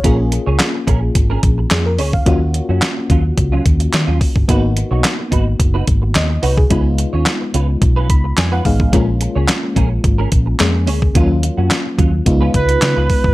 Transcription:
<<
  \new Staff \with { instrumentName = "Analog synth lead" } { \time 4/4 \key ais \phrygian \tempo 4 = 108 r1 | r1 | r1 | r1 |
r1 | r2 r8 b'4. | }
  \new Staff \with { instrumentName = "Clean electric guitar" } { \time 4/4 \key ais \phrygian <cis' gis' ais'>16 r8 <cis' gis' cis''>16 r8 <cis' gis' ais'>16 r8 <cis' gis' ais'>16 r4 <cis' gis' cis''>16 r16 | <fis cis' eis'>16 r8 <fis cis' fis'>16 r8 <fis cis' eis'>16 r8 <fis cis' eis'>16 r8. <fis cis' eis'>16 r8 | <dis' fis' b'>16 r8 <dis' fis' cis''>16 r8 <dis' fis' b'>16 r8 <dis' fis' b'>16 r4 <dis' fis' cis''>16 r16 | <cis' eis' b'>16 r8 <cis' eis' cis''>16 r8 <cis' eis' b'>16 r8 <cis' eis' b'>16 r8. <cis' eis' b'>16 r8 |
<cis' gis' ais'>16 r8 <cis' gis' cis''>16 r8 <cis' gis' ais'>16 r8 <cis' gis' ais'>16 r4 <cis' gis' cis''>16 r16 | <fis cis' eis'>16 r8 <fis cis' fis'>16 r8 <fis cis' eis'>16 r8 <cis' eis' b'>16 r8. <cis' eis' b'>16 r8 | }
  \new Staff \with { instrumentName = "FM electric piano" } { \time 4/4 \key ais \phrygian << { cis''16 r2 r8. gis'16 ais'16 cis''16 eis''16~ | eis''16 r2. r8. | r2. dis''8 b'16 gis'16~ | gis'16 r2 r16 b''8 gis''16 fis''16 eis''8 |
r1 | r1 | } \\ { <ais cis' eis' gis'>1 | <ais cis' eis' fis'>1 | <ais b dis' fis'>1 | <gis b dis' eis'>2.~ <gis b dis' eis'>8 <gis b dis' gis'>8 |
<gis ais cis' eis'>2. <gis ais cis' gis'>4 | <fis ais cis' eis'>2 <gis b dis' eis'>2 | } >> }
  \new Staff \with { instrumentName = "Fingered electric bass" } { \clef bass \time 4/4 \key ais \phrygian ais,,8. cis,16 r8 ais,,8 gis,,8 ais,,8 eis,8 d,8 | dis,8. fis,16 r8 dis,8 cis,8 dis,8 dis16 dis,16 r16 g,,16 | gis,,8. b,,16 r8 gis,,8 fis,,8 gis,,8 dis,8 bis,,8 | cis,8. dis,16 r8 cis,8 b,,8 cis,8 eis,8 a,,8 |
ais,,8. cis,16 r8 ais,,8 gis,,8 ais,,8 eis,8 d,8 | dis,8. fis,16 r8 dis,8 cis,8 cis,8 cis16 cis,16 r16 g,,16 | }
  \new DrumStaff \with { instrumentName = "Drums" } \drummode { \time 4/4 <hh bd>8 hh8 <hc hh sn>8 <hh bd>8 <hh bd>8 <hh bd>8 <hc hh sn>8 hho16 bd16 | <hh bd>8 hh8 <hc hh sn>8 <hh bd>8 <hh bd>8 <hh bd>16 hh16 <hc hh sn>8 <hho bd>16 bd16 | <hh bd>8 hh8 <hc hh sn>8 <hh bd>8 <hh bd>8 <hh bd>8 <hc hh sn>8 hho16 bd16 | <hh bd>8 hh8 <hc hh sn>8 hh8 <hh bd>8 <hh bd>8 <hc hh sn>8 <hho bd>16 bd16 |
<hh bd>8 hh8 <hc hh sn>8 <hh bd>8 <hh bd>8 <hh bd>8 <hc hh sn>8 hho16 bd16 | <hh bd>8 hh8 <hc hh sn>8 <hh bd>8 <hh bd>8 <hh bd>16 hh16 <hc hh sn>8 <hho bd>16 bd16 | }
>>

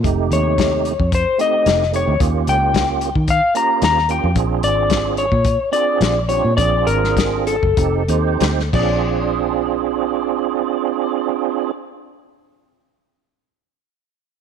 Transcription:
<<
  \new Staff \with { instrumentName = "Electric slide guitar" } { \time 4/4 \key bes \mixolydian \tempo 4 = 104 r8 des''4. c''8 ees''4 des''8 | r8 g''4. f''8 bes''8 bes''8 g''8 | r8 d''4 des''4 d''4 des''8 | d''8 bes'4 a'2 d''8~ |
d''1~ | d''1 | }
  \new Staff \with { instrumentName = "Tonewheel organ" } { \time 4/4 \key bes \mixolydian <c a ees' g'>4. r4 <a c' ees' g'>4 <a c' ees' g'>8 | <bes des' f' g'>4. r4 <bes des' f' g'>4 <bes des' f' g'>8 | <c' d' f' aes'>4. r4 <c' d' f' aes'>4 <c' d' f' g'>8 | <c' d' f' aes'>4. r8 <c' ees' g' a'>8 <c' ees' g' c''>4 <c' d' f' aes'>8~ |
<c' d' f' aes'>1~ | <c' d' f' aes'>1 | }
  \new Staff \with { instrumentName = "Fingered electric bass" } { \clef bass \time 4/4 \key bes \mixolydian f,,8 ees,4~ ees,16 f,8 r8. f,,8. d,16 | ees,8 des,4~ des,16 ees8 r8. ees,8. f,16 | bes,,8 aes,,4~ aes,,16 bes,8 r8. bes,,8. bes,16 | bes,,8 aes,,4~ aes,,16 ges,,16 f,,8 ees,8 d,8 bes,,8~ |
bes,,1~ | bes,,1 | }
  \new DrumStaff \with { instrumentName = "Drums" } \drummode { \time 4/4 <hh bd>8 hh8 <hh bd sn>8 hh16 bd16 <hh bd>8 hh8 <hh sn>16 sn16 hh8 | <hh bd>8 hh8 <hh bd sn>8 hh16 bd16 <hh bd>8 hh8 <hh sn>16 sn16 hh8 | <hh bd>8 hh8 <hh bd sn>8 hh16 bd16 <hh bd>8 hh8 <hh sn>8 hh8 | <hh bd>8 hh16 sn16 <hh bd sn>8 hh16 bd16 <hh bd>8 hh8 <hh sn>16 sn16 <cymc bd>8 |
r4 r4 r4 r4 | r4 r4 r4 r4 | }
>>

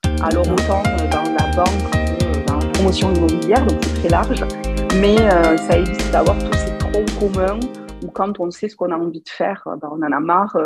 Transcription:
<<
  \new Staff \with { instrumentName = "Grand piano" } { \time 4/4 \key ees \major \tempo 4 = 111 r4 ees''8 f''8 g''8 g''4 ees''8~ | ees''8 r2. r8 | r4 ees''8 f''8 f''2 | ees''2. r4 | }
  \new Staff \with { instrumentName = "Tine electric piano" } { \time 4/4 \key ees \major <bes ees' g' c''>8. <bes ees' g' bes'>8. <bes ees' g' c''>8. r16 <bes ees' g' bes'>8. r16 <bes ees' g' c''>8 | <bes ees' g' c''>8. <bes ees' g' bes'>8. <bes ees' g' c''>8. r16 <bes ees' g' c''>8. r16 <aes ees' g' c''>8~ | <aes ees' g' c''>8 r16 <aes ees' g' c''>8. <aes g' c''>8. r16 <aes ees' g' c''>8. r16 <aes ees' g' c''>8 | <aes ees' g' c''>8. <aes ees' g' bes'>8. <aes ees' g' c''>8. r16 <aes ees' g' bes'>8. r16 <aes ees' g' c''>8 | }
  \new Staff \with { instrumentName = "Clean electric guitar" } { \time 4/4 \key ees \major <ees g'>8 c'8 g'8 c'8 g'8 c'8 bes8 c'8 | <ees g'>8 c'8 g'8 c'8 g'8 c'8 bes8 ees8 | <ees g'>8 c'8 g'8 c'8 g'8 c'8 aes8 c'8 | <ees g'>8 c'8 g'8 c'8 g'8 c'8 aes8 c'8 | }
  \new Staff \with { instrumentName = "Analog synth bass" } { \clef bass \time 4/4 \key ees \major ees,8 ees,8 ees,8 ees,8. r16 ees,8 ees,8 ees,8 | ees,8 ees,8 ees,8 ees,8. r16 ees,8 ees,8 aes,,8~ | aes,,8 aes,,8 aes,,8 aes,,8. r16 aes,,8 aes,,8 aes,,8 | aes,,8 aes,,8 aes,,8 aes,,8. r16 aes,,8 aes,,8 aes,,8 | }
  \new DrumStaff \with { instrumentName = "Drums" } \drummode { \time 4/4 <hh bd>16 hh16 hh16 hh16 <hh sn>16 hh16 <hh bd>16 hh16 hh16 hh16 <hh bd>16 hh16 <hh sn>16 hh16 <hh bd>16 hh16 | <hh bd>16 hh16 <hh bd>16 hh16 <hh sn>16 hh16 <hh bd>16 hh16 hh16 hh16 hh16 hh16 <hh sn>16 hh16 <hh bd>16 hh16 | hh16 hh16 hh16 hh16 <hh sn>16 hh16 <hh bd>16 hh16 hh16 hh16 <hh bd>16 hh16 <hh sn>16 hh16 <hh bd>16 hh16 | <hh bd>16 hh16 <hh bd>16 hh16 <hh sn>16 hh16 <hh bd>16 hh16 hh16 hh16 hh16 hh16 <hh sn>16 <hh tommh>16 <hh toml>16 <hh tomfh>16 | }
>>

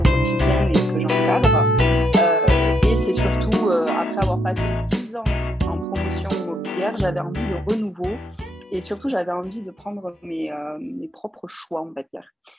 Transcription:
<<
  \new Staff \with { instrumentName = "Clean electric guitar" } { \time 4/4 \key e \minor \tempo 4 = 86 c''4. b'8 a'8 b'8 a'8 b'8~ | b'4. r2 r8 | r1 | b'4. b'8 a'8 b'8 a'8 e''8 | }
  \new Staff \with { instrumentName = "Tine electric piano" } { \time 4/4 \key e \minor <b, g d' e'>4 <b, g d' fis'>4. r4. | <a b dis' fis'>4 <a b dis' fis'>4. r4. | <g b d' fis'>4 <g b d' a'>4. r4. | <g b d' fis'>4 <g b d' fis'>4. r4. | }
  \new Staff \with { instrumentName = "Clean electric guitar" } { \time 4/4 \key e \minor r8 <c b e' g'>8 r8 <c b e' g'>8 r8 <c b e' g'>8 r8 <c b e' g'>8 | r8 <b, fis a dis'>8 r8 <b, fis a dis'>8 r8 <b, fis a dis'>8 r8 <b, fis a dis'>8 | r8 <e b d' g'>8 r8 <e b d' g'>8 r8 <e b d' g'>8 r8 <e b d' g'>8 | r8 <e b d' g'>8 r8 <e b d' g'>8 r8 <e b d' g'>8 r8 <e b d' g'>8 | }
  \new Staff \with { instrumentName = "Fingered electric bass" } { \clef bass \time 4/4 \key e \minor c,16 r16 c,8 r4 a,8 b,,8 r8 c,8 | b,,16 r16 b,,8 r4 a,8 a,,8 r8 b,,8 | e,16 r16 e,8 r4 d8 d,8 r8 e,8 | e,16 r16 e,8 r4 d8 d,8 r8 e,8 | }
  \new DrumStaff \with { instrumentName = "Drums" } \drummode { \time 4/4 <hh bd>8 hh8 <hh sn tamb>8 hh8 <hh bd>8 hh8 <hh sn tamb>8 <hh bd>8 | <hh bd>8 hh8 <hh sn tamb>8 hh8 <hh bd>8 hh8 <hh sn tamb>8 <hh bd>8 | <hh bd>8 hh8 <hh sn tamb>8 hh8 <hh bd>8 hh8 <hh sn tamb>8 <hh bd>8 | <hh bd>8 hh8 <hh sn tamb>8 <hh bd>8 <bd sn>8 tommh16 tommh16 toml8 tomfh16 tomfh16 | }
>>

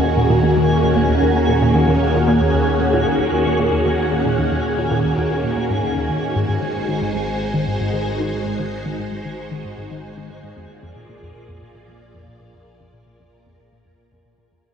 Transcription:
<<
  \new Staff \with { instrumentName = "Synth texture" } { \time 4/4 \key ees \dorian \tempo 4 = 114 aes'1~ | aes'1~ | aes'1~ | aes'1~ |
aes'1~ | aes'1~ | aes'1 | }
  \new Staff \with { instrumentName = "String machine" } { \time 4/4 \key ees \dorian << { <ees bes ges'>1~ | <ees bes ges'>1~ | <ees bes ges'>1 | <aes ees' c''>1~ |
<aes ees' c''>1 | <bes f' d''>1~ | <bes f' d''>1 | } \\ { des'1~ | des'1~ | des'1 | ges'1~ |
ges'1 | aes'1 | bes'1 | } >> }
  \new Staff \with { instrumentName = "Synth arpeggio sound" } { \clef bass \time 4/4 \key ees \dorian r16 bes,16 bes,16 ees,16 ees,16 r16 bes,16 bes,16 ees,16 ees,16 r16 bes,16 bes,16 ees,16 ees,16 r16 | bes,16 bes,16 ees,16 ees,16 r16 bes,16 bes,16 ees,16 ees,16 r16 bes,16 bes,16 ees,16 ees,16 r16 bes,16 | bes,16 ees,16 ees,16 r16 bes,16 bes,16 ees,16 ees,16 r16 bes,16 bes,16 aes,16 ees,16 ees,16 ees16 bes,16 | aes,16 aes,16 ees16 r16 ees16 aes,16 aes,16 ees16 r16 ees16 aes,16 aes,16 ees16 r16 ees16 aes,16 |
aes,16 ees16 r16 ees16 aes,16 aes,16 ees16 r16 ees16 aes,16 aes,16 ees16 r16 ees16 aes,16 aes,16 | f,16 r16 f,16 bes,16 bes,16 f,16 r16 f,16 bes,16 bes,16 f,16 r16 f,16 bes,16 bes,16 f,16 | r16 f,16 bes,16 bes,16 f,16 r16 f,16 bes,16 bes,16 f,16 r16 f,16 bes,16 bes,16 f,16 r16 | }
  \new Staff \with { instrumentName = "Synth drone" } { \clef bass \time 4/4 \key ees \dorian ees,1~ | ees,1~ | ees,1 | aes,,1~ |
aes,,1 | bes,,1~ | bes,,1 | }
>>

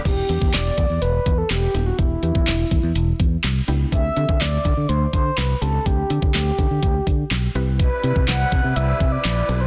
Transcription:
<<
  \new Staff \with { instrumentName = "Soft synth lead" } { \time 4/4 \key e \minor \tempo 4 = 124 g'4 d''4 b'8. a'16 g'8. fis'16 | e'2. r4 | e''4 d''4 c''8 c''8 b'8 a'8 | g'4 g'2~ g'8 r8 |
b'4 fis''4 e''8. d''4 c''16 | }
  \new Staff \with { instrumentName = "Synth pluck" } { \time 4/4 \key e \minor <b d' e' g'>16 r16 <b d' e' g'>4 r2 <b d' e' g'>16 r16 | <b d' e' g'>16 r16 <b d' e' g'>4 r2 <b d' e' g'>16 r16 | <c' d' g' a'>16 r16 <c' d' g' a'>4 r2 <c' d' g' a'>16 r16 | <c' d' g' a'>16 r16 <c' d' g' a'>4 r2 <c' e' g' b'>8~ |
<c' e' g' b'>8 <c' e' g' b'>4 r2 <c' e' g' a'>16 r16 | }
  \new Staff \with { instrumentName = "Accordion" } { \time 4/4 \key e \minor r1 | r1 | r1 | r1 |
<c g e' b'>1 | }
  \new Staff \with { instrumentName = "Fingered electric bass" } { \clef bass \time 4/4 \key e \minor e,,8 e,16 e,16 e,,8 e,16 e,16 e,,8 e,8 e,,8 dis,,8 | e,,8 e,16 e,16 e,,8 e,16 e,16 e,,8 e,8 c,8 cis,8 | d,8 d16 d16 d,8 d16 d16 d,8 d8 c,8 cis,8 | d,8 d16 d16 d,8 d16 d16 d,8 d8 b,,8 c,8~ |
c,8 c16 c16 c,8 c16 c16 c,8 c8 ais,,8 b,,8 | }
  \new DrumStaff \with { instrumentName = "Drums" } \drummode { \time 4/4 <cymc hh bd>8 hh16 bd16 <hc hh sn>8 <hh bd>8 hh8 <hh bd>8 <hc hh sn>8 hh8 | <hh bd>8 hh16 bd16 <hc hh sn>8 <hh bd>8 hh8 <hh bd>8 <hc hh sn>8 hh8 | <hh bd>8 hh16 bd16 <hc hh sn>8 <hh bd>8 hh8 <hh bd>8 <hc hh sn>8 hh8 | <hh bd>8 hh16 bd16 <hc hh sn>8 <hh bd>8 <hh bd>8 <hh bd>8 <hc hh sn>8 hh8 |
<hh bd>8 hh16 bd16 <hc hh sn>8 <hh bd>8 hh8 <hh bd>8 <hc hh sn>8 hh8 | }
>>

